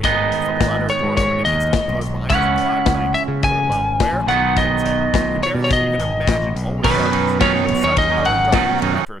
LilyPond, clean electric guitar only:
\new Staff \with { instrumentName = "Clean electric guitar" } { \time 4/4 \key b \mixolydian \tempo 4 = 106 <gis, dis gis b dis'>1 | <cis gis cis' e'>2.~ <cis gis cis' e'>8 <b, dis fis b dis'>8~ | <b, dis fis b dis'>2.~ <b, dis fis b dis'>8 r8 | <b, dis fis cis' dis'>8 <dis fis cis' dis'>8 <b, dis fis cis' dis'>16 <fis cis' dis'>8 <fis cis' dis'>8 <fis cis' dis'>8. <b, dis fis cis' dis'>16 <fis cis' dis'>16 <dis fis cis' dis'>16 <fis cis' dis'>16 | }